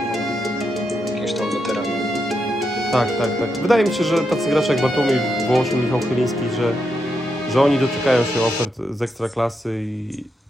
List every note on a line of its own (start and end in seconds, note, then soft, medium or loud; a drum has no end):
0.00 3.85 A#2 medium
0.00 0.14 G#3 medium
0.00 0.29 C#4 medium
0.00 3.85 C#4 medium
0.00 0.60 F4 medium
0.00 0.91 G#4 medium
0.00 1.22 A#4 loud
0.00 0.15 G#5 loud
0.00 riser medium
0.13 0.29 G#3 medium
0.13 0.62 F5 loud
0.13 closed hi-hat soft
0.29 0.44 C#4 medium
0.45 0.60 G#3 loud
0.45 closed hi-hat medium
0.60 0.75 F4 loud
0.60 1.07 D#5 medium
0.60 closed hi-hat soft
0.76 0.85 G#3 medium
0.76 closed hi-hat soft
0.91 1.00 G#4 medium
1.07 1.22 G#3 medium
1.07 closed hi-hat medium
1.13 8.65 G#4 medium
1.22 1.31 A#4 loud
1.37 1.52 G#3 medium
1.37 1.81 C#5 medium
1.37 closed hi-hat soft
1.53 1.62 C#4 loud
1.68 1.83 G#3 medium
1.68 closed hi-hat medium
1.84 1.93 F4 medium
1.84 2.32 F5 loud
1.84 closed hi-hat soft
2.00 2.14 G#3 medium
2.15 2.30 C#4 medium
2.15 closed hi-hat soft
2.31 2.45 G#3 loud
2.31 2.63 G#5 loud
2.31 closed hi-hat medium
2.46 2.61 F4 loud
2.62 2.70 G#3 medium
2.62 3.09 F#5 loud
2.62 closed hi-hat soft
2.77 2.86 G#4 medium
2.92 3.07 G#3 medium
2.92 closed hi-hat medium
3.08 3.17 A#4 loud
3.08 3.54 F5 medium
3.08 closed hi-hat soft
3.23 3.38 G#3 loud
3.23 closed hi-hat soft
3.39 3.48 C#4 medium
3.54 3.69 G#3 medium
3.54 closed hi-hat medium
3.70 3.79 F4 medium
3.85 8.65 C3 medium
3.85 4.00 G#3 medium
3.85 4.34 C5 loud
3.85 closed hi-hat soft
4.00 4.15 D#4 medium
4.16 4.31 G#3 loud
4.16 closed hi-hat medium
4.32 4.46 F4 loud
4.32 4.79 D#5 loud
4.32 closed hi-hat soft
4.47 4.56 G#3 loud
4.52 8.65 F3 medium
4.62 4.71 G#4 medium
4.62 closed hi-hat soft
4.77 4.93 G#3 medium
4.77 5.10 F#5 loud
4.77 closed hi-hat medium
4.93 5.02 C5 loud
5.08 5.23 G#3 loud
5.08 5.57 F5 loud
5.08 closed hi-hat soft
5.24 5.33 D#4 loud
5.36 5.54 G#3 medium
5.36 8.65 D#4 medium
5.40 closed hi-hat medium
5.55 5.64 F4 medium
5.55 6.02 D#5 loud
5.55 closed hi-hat soft
5.70 5.85 G#3 medium
5.70 closed hi-hat soft
5.86 6.01 D#4 medium
6.01 6.16 G#3 medium
6.01 closed hi-hat medium
6.17 6.32 F4 loud
7.56 reverse cymbal medium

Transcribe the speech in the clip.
No, no jakieś tam weterana, nie? Tak, tak, tak. Wydaje mi się, że tacy gracze jak Bartłomiej Wołoszyn, Michał Chyliński, że, że oni doczekają się ofert z ekstraklasy i,